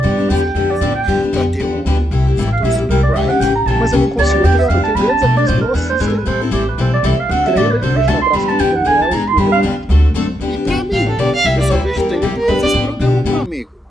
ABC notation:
X:1
M:4/4
L:1/8
Q:"Swing" 1/4=231
K:Gmix
V:1 name="Clarinet"
d2 g3 d2 g- | g z6 z | z3 f e G _B d | e ^f g ^a =a2 z2 |
d2 g e f a b a- | a d c _B =B c (3B A B | c E G B c d e f | ^f e d B c e a c' |
b a g ^f ^g a _b c' | b f z6 | z8 | z8 |
z8 |]
V:2 name="Violin"
z8 | z8 | z8 | z8 |
z8 | z8 | z8 | z8 |
z8 | z8 | z4 f A d f | e d c B _B D G B |
B d z6 |]
V:3 name="Steel-string acoustic guitar"
[D,F,B,DG] [B,DG] [D,F,B,DG] z [D,F,B,DG] z [D,F,B,DG] z | [D,F,B,DG] [B,DG] [D,F,B,DG] z [D,F,B,DG] z [D,F,B,DG] z | [C,G,_B,EG] [B,EG] [C,G,B,EG] z [C,G,B,EG] z [C,G,B,EG] z | [^C,E,^A,^CG] [A,CG] [C,E,A,CG] z [C,E,A,CG] z [C,E,A,CG] z |
[D,F,B,DG] [B,DG] [D,F,B,DG] z [D,F,B,DG] z [D,F,B,DG] z | [B,,F,A,DA] [A,DA] [B,,F,A,DA] z [E,B,D^G] z [E,B,DG] z | [E,G,CEA] [CEA] [E,G,CEA] z [E,G,CEA] z [E,G,CEA] z | [D,A,C^FA] [CFA] [D,A,CFA] z [D,A,CFA] z [D,A,CFA] z |
[D,F,B,DG] [B,DG] [D,F,B,DG] z [E,B,D^G] z [E,B,DG] z | [D,F,B,DG] [B,DG] [D,F,B,DG] z [D,A,C^FA] z [D,A,CFA] z | [D,F,B,DG] [B,DG] [D,F,B,DG] z [D,F,B,DG] z [D,F,B,DG] z | [C,G,_B,EG] [B,EG] [C,G,B,EG] z [C,G,B,EG] z [C,G,B,EG] z |
[D,F,B,DG] [B,DG] [D,F,B,DG] z [D,F,B,DG] z [D,F,B,DG] z |]
V:4 name="Upright bass" clef=bass
G,,2 E,,2 F,,2 A,,2 | G,, z F,,2 E,,2 D,,2 | C,,2 A,,,2 _B,,,2 C,,2 | ^C,, z A,,,2 ^A,,,2 =C,, z |
D,,2 E,,2 F,, z G,, z | B,,2 A,, z E,,2 ^G,,2 | A,,2 A,,,2 B,,,2 C,, z | D,,2 A,,,2 C,,2 D,,2 |
G,,2 F,,2 E,, z ^G,,2 | G,,2 E,,2 D,,2 ^F,,2 | D,,2 G,,, z A,,,2 B,,, z | C,,2 D,,2 E,,2 F,, z |
G,, z A,,2 B,,2 A,,2 |]